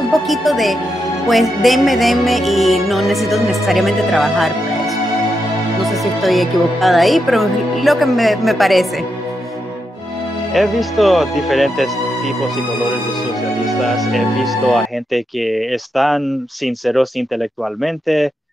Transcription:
Already playing: cello section E2, viola section F#3 C#4, violin section F#4 A4 A5
0.85 violin section G#5
1.26 violin section F#5
2.10 violin section C#5
2.53 violin section C#5
2.93 cello section G#2, viola section G#3, violin section E4 B4 D#5
3.77 viola section B3, violin section E5
4.59 cello section A2, viola section E3 C#4, violin section A4 F#5
5.46 violin section E5
5.55 violin section F#5
5.64 violin section E5
5.72 violin section F#5
5.81 violin section E5
5.89 violin section F#5
5.97 violin section E5
6.35 cello section B2, viola section B3, violin section B4
7.28 violin section G#4
8.18 viola section F#3, violin section D#4 B4
9.97 cello section E2, viola section G#3 B3, violin section E4 G#4 E5
10.84 viola section E3 C#4, violin section E4 B4 G#5
11.27 viola section E3
11.68 cello section B2, viola section F#3 B3, violin section D#4 B5
12.51 viola section G#3 B3, violin section G#4 B4 D#6
12.93 viola section D#4
13.35 cello section A2, viola section A3 C#4, violin section F#4 D#5 F#5
13.75 violin section C#5
14.16 viola section F#3, violin section F#4 B4 A5
14.58 viola section F#3

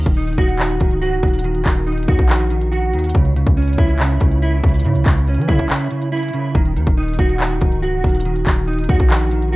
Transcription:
Already playing: clean electric guitar D#3
0.06 808-style bass D#1, kick, closed hi-hat
0.17 clean electric guitar D#4, closed hi-hat
0.22 closed hi-hat
0.27 closed hi-hat
0.33 closed hi-hat
0.38 808-style bass D#1, clean electric guitar F#4, kick
0.49 closed hi-hat
0.59 clean electric guitar D#3, clap, closed hi-hat
0.70 closed hi-hat
0.80 808-style bass C#1, clean electric guitar D#3, kick, closed hi-hat
0.91 closed hi-hat
1.02 clean electric guitar F#4, closed hi-hat
1.23 808-style bass D#1, clean electric guitar D#3, kick, closed hi-hat
1.28 closed hi-hat
1.34 closed hi-hat
1.39 closed hi-hat
1.44 clean electric guitar D#3, closed hi-hat
1.55 closed hi-hat
1.66 808-style bass D#1, clean electric guitar D#3, kick, clap, closed hi-hat
1.77 closed hi-hat
1.87 clean electric guitar D#4, closed hi-hat
1.92 closed hi-hat
1.98 closed hi-hat
2.03 closed hi-hat
2.08 808-style bass D#2, clean electric guitar F#4, kick, open hi-hat
2.19 808-style bass A#1, kick, closed hi-hat
2.29 clean electric guitar D#3, clap, closed hi-hat
2.40 closed hi-hat
2.50 clean electric guitar D#3, closed hi-hat
2.61 closed hi-hat
2.72 clean electric guitar F#4, closed hi-hat
2.93 808-style bass D#2, clean electric guitar D#3, closed hi-hat
2.99 closed hi-hat
3.04 closed hi-hat
3.09 closed hi-hat
3.15 808-style bass C#2, clean electric guitar C#3, kick, closed hi-hat
3.25 closed hi-hat
3.36 clean electric guitar C#3, closed hi-hat
3.47 808-style bass C#2, kick, closed hi-hat
3.57 clean electric guitar C#4, closed hi-hat
3.63 closed hi-hat
3.68 closed hi-hat
3.73 closed hi-hat
3.78 808-style bass C#2, clean electric guitar E4, kick
3.89 closed hi-hat
3.99 clean electric guitar C#3, clap, closed hi-hat
4.10 closed hi-hat
4.21 808-style bass C#2, clean electric guitar C#3, kick, closed hi-hat
4.32 closed hi-hat
4.42 clean electric guitar E4, closed hi-hat
4.63 808-style bass C#2, clean electric guitar C#3, kick, closed hi-hat
4.69 closed hi-hat
4.74 closed hi-hat
4.79 closed hi-hat
4.85 808-style bass G#2, clean electric guitar C#3, closed hi-hat
4.95 808-style bass C#2, closed hi-hat
5.06 808-style bass C#2, clean electric guitar C#3, kick, clap, closed hi-hat
5.17 closed hi-hat
5.27 clean electric guitar C#4, closed hi-hat
5.34 808-style bass E3, closed hi-hat
5.42 closed hi-hat
5.48 808-style bass C#3, clean electric guitar E4, kick, open hi-hat
5.59 808-style bass B1, kick, closed hi-hat
5.70 clean electric guitar C#3, clap, closed hi-hat
5.81 closed hi-hat
5.91 clean electric guitar C#3, closed hi-hat
6.02 closed hi-hat
6.12 clean electric guitar E4, closed hi-hat
6.18 closed hi-hat
6.23 closed hi-hat
6.28 closed hi-hat
6.34 clean electric guitar C#3, closed hi-hat
6.55 808-style bass D#1, clean electric guitar D#3, kick, closed hi-hat
6.66 closed hi-hat
6.76 808-style bass D#2, clean electric guitar D#3, closed hi-hat
6.87 808-style bass D#1, kick, closed hi-hat
6.98 clean electric guitar D#4, closed hi-hat
7.03 closed hi-hat
7.08 closed hi-hat
7.14 closed hi-hat
7.19 808-style bass D#1, clean electric guitar F#4, kick
7.29 closed hi-hat
7.40 clean electric guitar D#3, clap, closed hi-hat
7.51 closed hi-hat
7.61 808-style bass C#1, clean electric guitar D#3, kick, closed hi-hat
7.72 closed hi-hat
7.82 clean electric guitar F#4, closed hi-hat
8.04 808-style bass D#1, clean electric guitar D#3, kick, closed hi-hat
8.09 closed hi-hat
8.15 closed hi-hat
8.20 closed hi-hat
8.25 clean electric guitar D#3, closed hi-hat
8.36 closed hi-hat
8.47 808-style bass D#1, clean electric guitar D#3, kick, clap, closed hi-hat
8.58 closed hi-hat
8.67 clean electric guitar D#4, closed hi-hat
8.73 closed hi-hat
8.79 closed hi-hat
8.84 closed hi-hat
8.89 808-style bass D#2, clean electric guitar F#4, kick, open hi-hat
9.00 808-style bass A#1, kick, closed hi-hat
9.10 clean electric guitar D#3, clap, closed hi-hat
9.21 closed hi-hat
9.31 clean electric guitar D#3, closed hi-hat
9.42 closed hi-hat
9.52 clean electric guitar F#4

